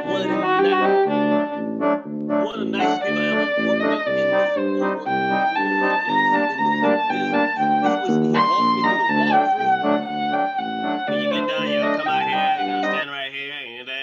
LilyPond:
<<
  \new Staff \with { instrumentName = "Violin" } { \time 2/4 \tempo 4 = 120 \tuplet 3/2 { d'8 ees'8 fis'8 } g'16 fis'16 g'8 | d'4 r4 | r4. fis''8 | d''4. ees''8 |
d''4 c''8 r8 | g''4 a''4 | bes''8 a''8 bes''8 a''8 | g''8 a''8 g''8 fis''8 |
r8 c'''4 bes''8 | a''8 g''8 fis''4 | fis''8 g''8 fis''4 | d''8 c''8. d''16 ees''8 |
g''16 a''16 g''8 fis''16 fis''16 ees''8 | }
  \new Staff \with { instrumentName = "Accordion" } { \time 2/4 r8 <g c' ees'>16 r8. <g c' ees'>16 r16 | r8 <fis a d'>16 r8. <fis a d'>16 r16 | r8 <fis a d'>16 r8. <fis a d'>16 r16 | r8 <fis a d'>16 r8. <fis a d'>16 r16 |
r8 <g c' ees'>16 r8. <g c' ees'>16 r16 | r8 <g c' ees'>16 r8. <g c' ees'>16 r16 | r8 <g bes d'>16 r8. <g bes d'>16 r16 | r8 <g bes d'>16 r8. <g bes d'>16 r16 |
r8 <g bes ees'>16 r8. <g bes ees'>16 r16 | r8 <fis a d'>16 r8. <fis a d'>16 r16 | r8 <fis a d'>16 r8. <fis a d'>16 r16 | r8 <fis a d'>16 r8. <fis a d'>16 r16 |
r8 <g c' ees'>16 r8. <g c' ees'>16 r16 | }
  \new Staff \with { instrumentName = "Tuba" } { \clef bass \time 2/4 c,4 g,4 | d,4 a,,4 | d,4 a,,4 | d,4 a,,4 |
c,4 g,4 | c,4 g,4 | g,,4 d,4 | g,,4 d,4 |
ees,4 bes,,4 | d,4 c,8 d,8 | d,4 a,,4 | d,4 d,4 |
c,4 g,4 | }
>>